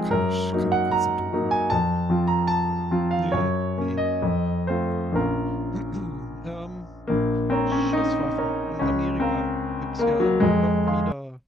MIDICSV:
0, 0, Header, 1, 2, 480
1, 0, Start_track
1, 0, Key_signature, -5, "minor"
1, 0, Tempo, 793651
1, 73, Time_signature, 2, 2, 24, 8
1, 1513, Tempo, 840336
1, 1993, Tempo, 879765
1, 2473, Tempo, 955414
1, 3913, Tempo, 851064
1, 4873, Tempo, 807537
1, 5833, Tempo, 895522
1, 6217, End_track
2, 0, Start_track
2, 0, Title_t, "Grand piano"
2, 0, Program_c, 0, 0
2, 0, Control_c, 0, 64, 127
2, 0, Note_on_c, 0, 44, 51
2, 0, Note_on_c, 0, 53, 36
2, 0, Note_on_c, 0, 56, 40
2, 0, Note_on_c, 0, 60, 42
2, 0, Note_on_c, 0, 68, 61
2, 0, Note_on_c, 0, 70, 69
2, 0, Note_on_c, 0, 72, 64
2, 66, Note_off_c, 0, 70, 0
2, 66, Note_on_c, 0, 70, 78
2, 71, Note_off_c, 0, 68, 0
2, 76, Note_on_c, 0, 42, 51
2, 82, Control_c, 0, 64, 0
2, 83, Note_off_c, 0, 56, 0
2, 86, Note_off_c, 0, 60, 0
2, 86, Note_off_c, 0, 72, 0
2, 89, Note_off_c, 0, 44, 0
2, 89, Note_off_c, 0, 53, 0
2, 168, Control_c, 0, 64, 127
2, 309, Note_off_c, 0, 42, 0
2, 319, Note_on_c, 0, 54, 38
2, 321, Note_on_c, 0, 58, 38
2, 326, Note_on_c, 0, 63, 44
2, 433, Note_off_c, 0, 70, 0
2, 434, Note_on_c, 0, 78, 72
2, 553, Note_on_c, 0, 82, 78
2, 558, Note_off_c, 0, 78, 0
2, 781, Note_off_c, 0, 54, 0
2, 782, Note_off_c, 0, 58, 0
2, 785, Note_off_c, 0, 63, 0
2, 804, Note_on_c, 0, 54, 39
2, 809, Note_on_c, 0, 58, 41
2, 809, Note_on_c, 0, 63, 42
2, 913, Note_on_c, 0, 80, 73
2, 919, Note_off_c, 0, 82, 0
2, 1017, Note_off_c, 0, 54, 0
2, 1019, Note_off_c, 0, 58, 0
2, 1019, Note_off_c, 0, 63, 0
2, 1027, Note_on_c, 0, 81, 81
2, 1035, Note_off_c, 0, 80, 0
2, 1037, Note_on_c, 0, 41, 52
2, 1051, Control_c, 0, 64, 0
2, 1148, Control_c, 0, 64, 127
2, 1266, Note_off_c, 0, 41, 0
2, 1267, Note_on_c, 0, 53, 38
2, 1271, Note_on_c, 0, 60, 38
2, 1276, Note_on_c, 0, 65, 39
2, 1375, Note_on_c, 0, 82, 75
2, 1387, Note_off_c, 0, 81, 0
2, 1497, Note_on_c, 0, 81, 80
2, 1505, Note_off_c, 0, 82, 0
2, 1722, Note_off_c, 0, 53, 0
2, 1724, Note_off_c, 0, 60, 0
2, 1727, Note_off_c, 0, 65, 0
2, 1746, Note_on_c, 0, 53, 38
2, 1748, Note_on_c, 0, 60, 40
2, 1751, Note_on_c, 0, 65, 42
2, 1860, Note_on_c, 0, 77, 61
2, 1862, Note_off_c, 0, 81, 0
2, 1970, Note_off_c, 0, 53, 0
2, 1971, Note_off_c, 0, 60, 0
2, 1972, Note_off_c, 0, 65, 0
2, 1979, Note_on_c, 0, 73, 67
2, 1987, Note_on_c, 0, 42, 54
2, 1989, Note_off_c, 0, 77, 0
2, 2005, Control_c, 0, 64, 0
2, 2118, Control_c, 0, 64, 127
2, 2222, Note_off_c, 0, 42, 0
2, 2231, Note_on_c, 0, 58, 32
2, 2234, Note_on_c, 0, 61, 38
2, 2338, Note_on_c, 0, 75, 66
2, 2346, Note_off_c, 0, 73, 0
2, 2451, Note_off_c, 0, 58, 0
2, 2453, Note_off_c, 0, 61, 0
2, 2474, Note_on_c, 0, 41, 46
2, 2483, Control_c, 0, 64, 0
2, 2568, Control_c, 0, 64, 127
2, 2698, Note_off_c, 0, 41, 0
2, 2699, Note_off_c, 0, 75, 0
2, 2700, Note_on_c, 0, 72, 57
2, 2709, Note_on_c, 0, 60, 32
2, 2710, Note_on_c, 0, 57, 34
2, 2712, Note_on_c, 0, 65, 39
2, 2924, Note_on_c, 0, 34, 42
2, 2931, Note_on_c, 0, 58, 31
2, 2932, Note_off_c, 0, 57, 0
2, 2932, Note_off_c, 0, 60, 0
2, 2934, Note_off_c, 0, 65, 0
2, 2937, Note_on_c, 0, 61, 33
2, 2942, Note_on_c, 0, 70, 60
2, 2943, Note_on_c, 0, 65, 33
2, 2947, Note_off_c, 0, 72, 0
2, 2962, Control_c, 0, 64, 0
2, 3082, Control_c, 0, 64, 127
2, 3681, Note_off_c, 0, 70, 0
2, 3881, Note_off_c, 0, 34, 0
2, 3885, Note_off_c, 0, 58, 0
2, 3888, Note_off_c, 0, 61, 0
2, 3891, Note_off_c, 0, 65, 0
2, 3907, Note_on_c, 0, 58, 68
2, 3916, Note_on_c, 0, 34, 51
2, 3927, Control_c, 0, 64, 0
2, 4043, Control_c, 0, 64, 127
2, 4144, Note_on_c, 0, 60, 65
2, 4150, Note_off_c, 0, 34, 0
2, 4152, Note_off_c, 0, 58, 0
2, 4152, Note_on_c, 0, 70, 39
2, 4157, Note_on_c, 0, 73, 38
2, 4161, Note_on_c, 0, 82, 43
2, 4268, Note_on_c, 0, 61, 69
2, 4270, Note_off_c, 0, 60, 0
2, 4388, Note_on_c, 0, 63, 82
2, 4392, Note_off_c, 0, 61, 0
2, 4612, Note_off_c, 0, 70, 0
2, 4615, Note_off_c, 0, 73, 0
2, 4617, Note_off_c, 0, 82, 0
2, 4643, Note_on_c, 0, 70, 40
2, 4643, Note_on_c, 0, 73, 39
2, 4643, Note_on_c, 0, 82, 41
2, 4856, Note_off_c, 0, 70, 0
2, 4856, Note_off_c, 0, 73, 0
2, 4856, Note_off_c, 0, 82, 0
2, 4872, Note_off_c, 0, 63, 0
2, 4875, Note_on_c, 0, 61, 65
2, 4885, Note_on_c, 0, 37, 54
2, 4888, Control_c, 0, 64, 0
2, 4985, Control_c, 0, 64, 127
2, 5115, Note_on_c, 0, 60, 70
2, 5118, Note_off_c, 0, 37, 0
2, 5120, Note_off_c, 0, 61, 0
2, 5124, Note_on_c, 0, 70, 38
2, 5126, Note_on_c, 0, 77, 39
2, 5127, Note_on_c, 0, 82, 42
2, 5572, Note_off_c, 0, 70, 0
2, 5573, Note_off_c, 0, 77, 0
2, 5574, Note_off_c, 0, 82, 0
2, 5587, Note_on_c, 0, 58, 75
2, 5591, Note_off_c, 0, 60, 0
2, 5599, Note_on_c, 0, 77, 42
2, 5600, Note_on_c, 0, 70, 40
2, 5602, Note_on_c, 0, 82, 43
2, 5710, Note_off_c, 0, 58, 0
2, 5710, Note_on_c, 0, 54, 74
2, 5814, Note_off_c, 0, 70, 0
2, 5814, Note_off_c, 0, 77, 0
2, 5815, Note_off_c, 0, 82, 0
2, 5831, Note_on_c, 0, 56, 80
2, 5833, Note_off_c, 0, 54, 0
2, 5839, Note_on_c, 0, 41, 55
2, 5845, Control_c, 0, 64, 0
2, 5946, Control_c, 0, 64, 127
2, 6067, Note_off_c, 0, 41, 0
2, 6081, Note_on_c, 0, 77, 41
2, 6083, Note_on_c, 0, 68, 42
2, 6085, Note_on_c, 0, 84, 45
2, 6217, Note_off_c, 0, 56, 0
2, 6217, Note_off_c, 0, 68, 0
2, 6217, Note_off_c, 0, 77, 0
2, 6217, Note_off_c, 0, 84, 0
2, 6217, End_track
0, 0, End_of_file